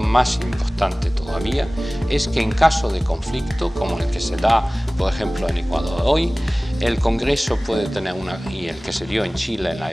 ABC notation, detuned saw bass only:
X:1
M:4/4
L:1/8
Q:"Swing 16ths" 1/4=121
K:Bb
V:1 name="Detuned saw bass" clef=bass
B,,,4 F,,, F,,,3 | B,,,4 F,,, F,,,2 B,,, | B,,,4 F,,, F,,,3 | B,,,4 F,,, F,,, z2 |
z8 |]